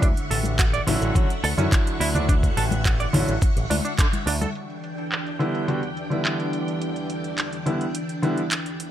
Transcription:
Already playing: D3 E5 F#5 C#6
0.02 D2 D4, kick, closed hi-hat, maracas
0.17 closed hi-hat, maracas
0.31 A1 A4, open hi-hat
0.44 closed hi-hat, muted conga, maracas
0.59 F#4, kick, clap, closed hi-hat, maracas
0.73 D5, closed hi-hat, maracas
0.87 A1 D3 F#3 C#4 E4, open hi-hat, low conga
1.01 A1, closed hi-hat, maracas
1.15 D3 F#3 C#4 F#4, kick, closed hi-hat, maracas
1.30 closed hi-hat, maracas
1.44 D2 A4, open hi-hat
1.57 F#2 D3 F#3 C#4 E4 C#5, closed hi-hat, maracas
1.72 kick, clap, closed hi-hat, maracas
1.87 closed hi-hat, maracas
2.00 D2 E4, open hi-hat
2.15 D4, closed hi-hat, low conga, maracas
2.29 D4, kick, closed hi-hat, maracas
2.43 kick, closed hi-hat, maracas
2.57 A1 A4, open hi-hat
2.71 closed hi-hat, muted conga, high conga, maracas
2.85 F#4, kick, clap, closed hi-hat, maracas
2.99 D5, closed hi-hat, maracas
3.13 A1 D3 F#3 C#4 E4, open hi-hat, low conga
3.28 A1, closed hi-hat, maracas
3.41 kick, closed hi-hat, maracas
3.56 A1, closed hi-hat, maracas
3.70 D2 D4, open hi-hat, muted conga, high conga
3.85 D4, closed hi-hat, maracas
3.99 D3, kick, clap, closed hi-hat, maracas
4.13 closed hi-hat, high conga, maracas
4.27 D2 D4, open hi-hat
4.41 A4, high conga, maracas
4.55 E3 D4 G5, closed hi-hat
4.70 closed hi-hat
4.84 closed hi-hat
4.98 closed hi-hat
5.12 clap, closed hi-hat
5.26 closed hi-hat
5.39 D3 G3 B3 E4, closed hi-hat
5.55 closed hi-hat
5.68 D3 G3 B3 F#4, closed hi-hat
5.83 closed hi-hat
5.97 closed hi-hat
6.10 D3 G3 B3 E4, closed hi-hat
6.25 clap, closed hi-hat
6.40 closed hi-hat
6.53 closed hi-hat
6.68 closed hi-hat
6.82 closed hi-hat
6.96 closed hi-hat
7.10 closed hi-hat
7.24 closed hi-hat
7.38 clap, closed hi-hat
7.53 closed hi-hat
7.66 D3 G3 B3 E4, closed hi-hat
7.81 closed hi-hat
7.95 closed hi-hat
8.09 closed hi-hat
8.22 D3 G3 B3 E4, closed hi-hat
8.38 closed hi-hat
8.51 clap, closed hi-hat
8.66 closed hi-hat
8.80 D3 C#4 E5 F#5, closed hi-hat

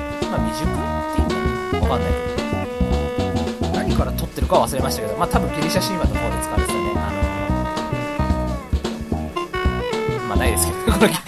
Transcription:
Already playing: D4
0.10 muted slap bass stroke, snare, closed hi-hat
0.21 D#4, muted slap bass stroke, snare, closed hi-hat
0.37 A1
0.48 closed hi-hat
0.64 B1 F#4, kick
0.74 D#2 D#4, closed hi-hat
1.02 closed hi-hat
1.18 D#2, kick
1.28 F#4, snare, closed hi-hat
1.45 B2, kick, snare
1.56 open hi-hat
1.72 F2 G#4
1.83 E2 B3, kick, closed hi-hat
2.00 snare
2.10 kick, closed hi-hat
2.26 muted slap bass stroke, snare, closed hi-hat
2.36 D4, muted slap bass stroke, snare, closed hi-hat
2.52 F#2
2.64 B3, closed hi-hat
2.80 B1, kick
2.91 D2, kick, snare
3.18 F#2, snare
3.34 E2, snare
3.46 snare
3.61 E2, snare
3.72 F#2, snare
3.87 C2, snare
3.97 B1 D#3 F#3 A4 C#5, kick, closed hi-hat
4.16 snare
4.26 closed hi-hat
4.42 muted slap bass stroke, kick, snare
4.53 snare, closed hi-hat
4.68 muted slap bass stroke
4.79 D#2 B3, closed hi-hat
4.97 A3
5.07 closed hi-hat
5.23 B3, muted slap bass stroke
5.34 B1, kick, closed hi-hat
5.49 D4
5.60 snare, closed hi-hat
5.75 B2 D#4, snare
5.87 open hi-hat
6.04 C2, kick, snare
6.13 B1 D4, kick, closed hi-hat
6.30 D#4, snare
6.40 closed hi-hat
6.57 F#4, muted slap bass stroke, kick, snare
6.68 F4, snare, closed hi-hat
6.85 muted slap bass stroke
6.95 D#2 D#4, closed hi-hat
7.10 D4
7.22 kick, closed hi-hat
7.39 muted slap bass stroke
7.49 B1 D#4, closed hi-hat
7.64 D#4
7.76 snare, closed hi-hat
7.91 B2 D4, snare
8.03 open hi-hat
8.18 C2 D#4
8.30 B1, kick, closed hi-hat
8.47 snare
8.56 closed hi-hat
8.73 muted slap bass stroke, kick, snare
8.83 snare, closed hi-hat
9.00 muted slap bass stroke
9.11 D#2, closed hi-hat
9.36 F4, closed hi-hat
9.53 F#4, muted slap bass stroke
9.65 B1, kick, closed hi-hat
9.80 B4
9.91 A4, snare, closed hi-hat
10.08 B2, snare
10.18 F#4, open hi-hat
10.34 F2 F4, kick, snare
10.45 E2 G#4 B4 D5, kick, closed hi-hat
10.63 snare
10.72 F#4, closed hi-hat
10.88 E4, muted slap bass stroke, kick, snare
10.99 snare, closed hi-hat

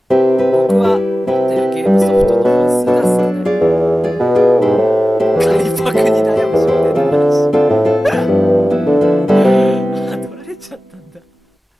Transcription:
0.10 C3 C4 E4 G4 B4
0.38 E4 G4 B4
0.52 C3
0.68 G2 G3
0.84 E4 G4 B4
1.27 C3 C4 E4 G4 B4
1.56 E4 G4 B4
1.85 G2 G3
2.01 E4 G4 B4
2.28 A#2
2.44 B2 B3 D4 A4 C#5
2.86 B2 D4 A4 C#5
3.02 B2 F#3
3.19 D4 A4 C#5
3.45 F4 G#4 D5
3.61 E2 E3
4.04 F4 G#4 D5
4.19 B2
4.35 F4 G#4 D5
4.61 G#2 E4 G4 C5
4.77 A2 A3
5.20 A2 E4 G4 C5
5.35 E2 E3
5.50 E4 G4 C5
5.78 E4 G4 C5
5.93 A2 A3 E4 G4 C5
6.36 E4 G4 C5
6.52 E2 E3
6.67 E4 G4 C5
6.95 C#3 C4 F4 A4
7.11 D3
7.53 D3 C4 F4 A4
7.69 A2
7.85 C4 F4 A4
8.12 F3 B3 E4
8.28 G2
8.70 F3 B3 E4
8.86 D3
9.01 F3 B3 E4
9.28 D3 G3 B3 E4
9.44 C3 G3 B3 E4

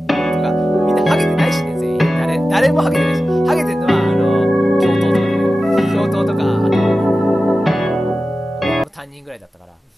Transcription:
0.09 E2 E3 G#3 B3 D4 G#4 C#5 D5 F#5
0.14 F#4
0.74 G4
0.79 G#4
1.06 E2 G#3 D4 E4 F#4 G#4 C#5
1.38 E3 D4 G#4 C#5
1.75 F#4
2.00 E2 E3 D4 G#4 C#5
2.05 E4
2.36 D4
2.63 E2
2.95 E2 D4 G#4 C#5
3.28 F#4
3.59 G#4
3.88 A1 A2 G3 B3 C#4 F#4 G4 B4 C#5 F#5
3.93 B4
4.18 C5 C#5
4.83 A1 G3 C#4 F#4
5.14 A2 G3 C#4 F#4
5.62 E5
5.77 A1 A2 G3 C#4 F#4
5.96 C#5
6.28 A4
6.41 A1
6.72 A1 G3 C#4 E4 F#4 A4
7.66 E1 E3 G#3 B3 D4 G#4 C#5 D5 F#5
7.70 F#4
8.62 E1 D4 G#4 C#5
8.67 E4

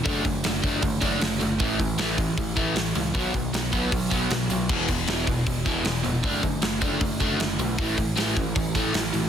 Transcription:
0.04 F#1 D3 A3 D4, kick, open hi-hat
0.24 F#1 D3 A3, kick, open hi-hat
0.44 F#1 D3 A3, snare, open hi-hat
0.63 F#1 D3 A3 D4, kick, open hi-hat
0.82 F#1 D3 A3, kick, open hi-hat
1.01 D3 A3 D4, kick, open hi-hat
1.21 F#1 D3 A3, snare, open hi-hat
1.40 F#1 D3 A3, open hi-hat
1.60 A1 A2 E3 A3, kick, open hi-hat
1.79 A1 A2 E3, kick, open hi-hat
1.98 A1 A2 E3 A3, snare, open hi-hat
2.18 A1 A2 E3, kick, open hi-hat
2.37 A1 A2 E3, kick, open hi-hat
2.56 A2 E3 A3, kick, open hi-hat
2.76 A1 A2 E3, snare, open hi-hat
2.95 C#2 A2 E3, open hi-hat
3.14 B1 B2 F#3 B3, kick, open hi-hat
3.34 B1 B2 F#3, kick, open hi-hat
3.53 B1 B2 F#3, snare, open hi-hat
3.72 B1 B2 F#3 B3, kick, open hi-hat
3.92 B1 B2 F#3, kick, open hi-hat
4.10 B2 F#3 B3, kick, open hi-hat
4.30 B1 B2 F#3, snare, open hi-hat
4.49 B1 B2 F#3, open hi-hat
4.69 E1 E2 B2 E3, kick, crash
4.88 E1 E2 B2, kick, open hi-hat
5.07 E1 E2 B2 E3, snare, open hi-hat
5.27 E1 E2 B2, kick, open hi-hat
5.46 E1 E2 B2, kick, open hi-hat
5.65 E2 B2 E3, kick, open hi-hat
5.84 E1 E2 B2, snare, open hi-hat
6.04 F1 E2 B2, open hi-hat
6.23 F#1 D3 A3 D4, kick, open hi-hat
6.43 F#1 D3 A3, kick, open hi-hat
6.62 F#1 D3 A3, snare, open hi-hat
6.81 F#1 D3 A3 D4, kick, open hi-hat
7.01 F#1 D3 A3, kick, open hi-hat
7.20 D3 A3 D4, kick, open hi-hat
7.40 F#1 D3 A3, snare, open hi-hat
7.59 B1 D3 A3, open hi-hat
7.78 A1 A2 E3 A3, kick, open hi-hat
7.97 A1 A2 E3, kick, open hi-hat
8.16 A1 A2 E3 A3, snare, open hi-hat
8.36 A1 A2 E3, kick, open hi-hat
8.55 A1 A2 E3, kick, open hi-hat
8.75 A2 E3 A3, kick, open hi-hat
8.94 A1 A2 E3, snare, open hi-hat
9.13 A1 A2 E3, open hi-hat

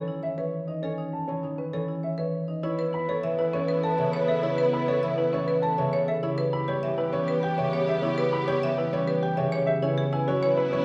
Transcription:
Already playing: D#3 E3 C#4 A4 C#5
0.08 E4
0.23 C#5 E5
0.38 B4 C#5
0.67 D#4 D#5
0.82 C#4 A4 C#5
0.98 D#4
1.13 A5
1.28 E3 C#5
1.43 D#3 D#4
1.58 C#4 B4
1.73 E3 A4 C#5
1.88 E4
2.03 C#5 E5
2.18 B4 C#5
2.48 D#4 D#5
2.63 B3 E4 B4 C#5
2.79 B4
2.93 E4 B4 B5
3.08 A3 A4 C#5
3.23 E3 B4 E5
3.39 E4 B4
3.53 A3 C#4 C#5
3.58 B4
3.68 B3 B4
3.83 A4 A5
3.89 B4
3.98 C#3 C#5 E5
4.13 A3 C#5
4.19 B4
4.28 A4 E5
4.43 E4 C#5
4.50 B4
4.58 B4
4.73 E4 B5
4.82 B4
4.88 A3 A4 C#5
5.03 E3 E5
5.14 B4
5.18 E4
5.33 A3 C#4 C#5
5.45 B3 B4
5.62 A4 A5
5.77 C#3 B4 C#5 E5
5.93 A3 C#5
6.08 A4 E5
6.23 B3 E4 G4 C#5
6.38 B4
6.53 E4 G4 B5
6.68 G3 G4 C#5
6.83 E3 G4 E5
6.98 E4 B4
7.13 G3 C#4 G4 C#5
7.28 B3 B4
7.43 G4 G5
7.48 G4
7.58 C#3 C#5 E5
7.73 G3 C#5
7.79 G4
7.88 G4 E5
8.02 E4 C#5
8.11 G4
8.18 B4
8.33 E4 B5
8.43 G4
8.47 G3 G4 C#5
8.63 E3 E5
8.74 G4 B4
8.78 E4
8.93 G3 C#4 C#5
9.05 B3 G4 B4
9.22 G4 G5
9.37 C#3 G4 C#5 E5
9.52 G3 C#5
9.66 G4 E5
9.82 B3 C#4 E4 B4 C#5
9.98 G#4
10.13 E4 B4 G#5
10.28 F#3 F#4 C#5
10.43 E3 B4 C#5
10.57 E4 B4
10.72 F#3 C#4 C#5
10.77 B4

